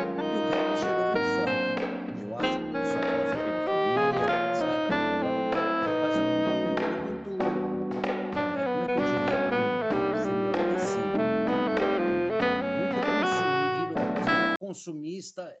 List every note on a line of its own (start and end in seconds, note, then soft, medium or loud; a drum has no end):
0.00 0.30 D#2 medium
0.00 0.83 F#3 medium
0.00 0.83 G#3 medium
0.00 0.83 C#4 medium
0.00 0.83 F4 medium
0.16 0.23 D4 medium
0.16 0.18 A#4 soft
0.16 0.83 A#4 medium
0.21 0.84 D#4 medium
0.21 cajon slap soft
0.42 cajon slap soft
0.53 cajon slap loud
0.82 1.07 F2 medium
0.82 1.14 F#4 medium
0.82 1.14 D#5 medium
0.82 cajon bass medium
1.04 cajon slap soft
1.13 1.55 G#1 loud
1.13 1.41 F#3 medium
1.13 1.41 A#3 medium
1.13 1.42 C4 medium
1.13 1.42 D#4 medium
1.13 1.44 A#4 loud
1.13 1.43 F#5 medium
1.45 2.17 F#3 medium
1.45 2.17 A#3 medium
1.45 2.18 C4 medium
1.45 2.18 D4 medium
1.45 1.75 C5 loud
1.45 1.74 G#5 medium
1.45 cajon bass medium
1.65 1.74 A#1 medium
1.65 cajon slap soft
1.77 cajon slap loud
2.08 2.33 A#1 medium
2.08 cajon slap soft
2.28 cajon slap soft
2.39 2.80 C#2 medium
2.39 2.48 D#3 medium
2.39 3.33 A#3 medium
2.39 3.33 D#4 medium
2.39 2.55 G#4 medium
2.39 3.33 C5 medium
2.39 cajon bass loud
2.43 3.36 F3 medium
2.43 2.56 C4 medium
2.71 3.37 C#4 medium
2.71 3.30 A#4 medium
2.71 cajon slap soft
2.90 cajon bass medium
3.03 cajon slap loud
3.32 4.11 D#2 medium
3.32 3.69 D#4 medium
3.32 3.66 C5 medium
3.32 cajon bass medium
3.54 cajon slap soft
3.65 3.98 G4 loud
3.65 3.97 D#5 medium
3.65 cajon slap soft
3.95 4.68 C3 medium
3.95 4.68 F3 medium
3.95 4.68 A#3 medium
3.95 4.68 F4 medium
3.95 4.12 G#4 loud
3.95 4.12 F5 medium
3.95 cajon bass medium
4.11 4.20 G4 medium
4.11 4.16 D#5 medium
4.16 4.25 F2 medium
4.16 4.28 G#4 loud
4.16 4.28 F5 medium
4.16 cajon bass loud
4.27 4.62 F4 loud
4.27 4.56 C#5 medium
4.27 cajon slap loud
4.58 4.83 D#1 medium
4.58 4.91 D#4 medium
4.58 4.89 C5 medium
4.58 cajon slap soft
4.78 cajon slap soft
4.89 5.30 F#1 loud
4.89 5.82 F#3 medium
4.89 5.83 A3 medium
4.89 5.83 C4 medium
4.89 5.24 D4 loud
4.89 5.83 E4 medium
4.89 5.19 A4 medium
4.89 cajon bass loud
5.21 5.56 C4 medium
5.21 cajon slap soft
5.41 cajon slap soft
5.52 5.88 E4 medium
5.52 5.83 C5 medium
5.52 cajon slap loud
5.72 cajon slap soft
5.82 6.14 A1 medium
5.82 7.09 B4 medium
5.82 cajon bass medium
5.86 7.10 D#4 medium
6.04 cajon slap soft
6.14 6.55 B1 loud
6.14 6.41 F#3 medium
6.14 6.41 A3 medium
6.14 6.42 C#4 medium
6.14 6.42 D#4 medium
6.14 cajon slap soft
6.45 7.18 F#3 medium
6.45 7.18 A3 medium
6.45 7.18 C#4 medium
6.45 7.18 F#4 medium
6.66 6.75 C#2 medium
6.66 cajon slap soft
6.77 cajon slap loud
6.97 7.06 D#2 medium
6.97 cajon slap soft
7.08 7.33 D#2 medium
7.08 cajon slap soft
7.28 cajon slap soft
7.39 7.80 E2 loud
7.39 8.33 G3 medium
7.39 8.33 B3 medium
7.39 8.33 D4 medium
7.39 8.34 F#4 loud
7.39 cajon bass loud
7.71 cajon slap soft
7.91 cajon bass medium
8.04 cajon slap loud
8.32 9.11 F#2 medium
8.32 8.57 D4 medium
8.32 cajon bass medium
8.55 8.68 C#4 medium
8.55 cajon slap soft
8.65 8.86 B3 medium
8.65 cajon slap medium
8.86 9.01 B3 medium
8.86 cajon slap soft
8.96 9.68 G3 medium
8.96 9.68 B3 medium
8.96 9.68 D4 medium
8.96 9.32 D4 medium
8.96 9.69 F#4 medium
8.96 cajon bass medium
9.16 9.25 G2 medium
9.16 cajon bass loud
9.28 9.49 C#4 medium
9.28 cajon slap loud
9.51 9.83 B3 medium
9.58 9.83 A1 medium
9.58 cajon slap soft
9.78 9.94 A3 medium
9.78 cajon slap soft
9.90 10.31 C2 loud
9.90 10.83 G3 medium
9.90 10.14 G3 medium
9.90 10.83 A#3 medium
9.90 10.83 D4 medium
9.90 10.84 D#4 medium
9.90 cajon bass loud
10.13 10.26 A3 medium
10.21 10.56 G3 medium
10.21 cajon slap soft
10.42 cajon slap soft
10.54 10.76 F3 medium
10.54 cajon slap loud
10.75 10.87 F#3 medium
10.82 11.17 D#2 loud
10.82 11.16 G3 medium
10.82 cajon bass medium
11.05 cajon slap soft
11.14 11.55 F1 loud
11.14 11.41 G3 medium
11.14 11.41 A3 medium
11.14 11.41 C4 medium
11.14 11.42 D#4 medium
11.14 cajon slap medium
11.18 11.49 A3 medium
11.45 12.17 G3 medium
11.45 12.17 A3 medium
11.45 11.69 B3 medium
11.45 12.18 C4 medium
11.45 12.18 D#4 medium
11.45 cajon bass medium
11.66 11.74 G1 medium
11.66 11.80 A3 medium
11.66 cajon slap soft
11.77 12.00 G3 loud
11.77 cajon slap loud
11.98 12.31 F3 medium
12.08 12.33 F1 medium
12.08 cajon slap soft
12.28 12.40 A3 medium
12.28 cajon slap soft
12.39 12.80 G1 loud
12.39 13.33 F#3 medium
12.39 13.33 A3 medium
12.39 13.33 B3 medium
12.39 12.63 B3 loud
12.39 13.33 C#4 medium
12.39 cajon bass loud
12.62 12.94 C#4 loud
12.70 cajon slap soft
12.91 13.04 B3 medium
12.91 cajon bass medium
13.03 13.24 D4 loud
13.03 cajon slap loud
13.23 13.88 F#4 loud
13.32 14.11 A1 loud
13.32 cajon bass loud
13.54 cajon slap soft
13.65 cajon slap medium
13.85 cajon slap soft
13.95 14.56 F#3 medium
13.95 14.56 A3 medium
13.95 14.56 B3 medium
13.95 14.56 D4 loud
13.95 cajon bass medium
14.16 14.25 B1 medium
14.16 cajon bass loud
14.27 14.56 E4 medium
14.27 cajon slap loud